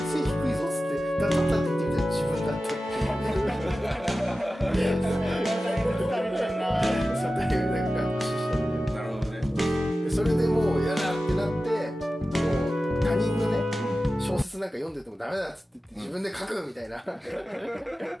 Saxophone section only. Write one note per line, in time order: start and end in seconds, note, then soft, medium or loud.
0.00 0.91 B3 medium
0.00 0.91 D4 medium
0.00 0.91 F#4 medium
1.29 1.63 G#3 medium
1.29 1.63 D4 medium
1.29 1.63 G#4 medium
1.99 4.36 C#4 medium
1.99 4.36 E4 medium
1.99 4.36 A4 medium
4.74 6.43 C#4 medium
4.74 6.43 E4 medium
4.74 6.43 A4 medium
6.81 7.15 D4 medium
6.81 7.15 E4 medium
6.81 7.15 G4 medium
7.50 9.19 C#4 medium
7.50 9.19 D#4 medium
7.50 9.19 F#4 medium
9.57 9.91 C4 medium
9.57 9.91 D#4 medium
9.57 9.91 G4 medium
10.26 11.95 B3 medium
10.26 11.95 D4 medium
10.26 11.95 F#4 medium
12.33 12.67 B3 medium
12.33 12.67 C#4 medium
12.33 12.67 E4 medium
13.02 14.03 C#4 medium
13.02 14.03 E4 medium
13.02 14.03 G#4 medium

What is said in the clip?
背低いぞっつって、ダッダッダって言ってみたら自分だったっていう。それはだいぶ疲れてんなそう、だいぶなんか学士したみたいな。なるほどね。そうで、それでもう嫌だってなって、もう他人のね、うん。小説なんか読んでてもダメだっつって言って自分で書くみたいな、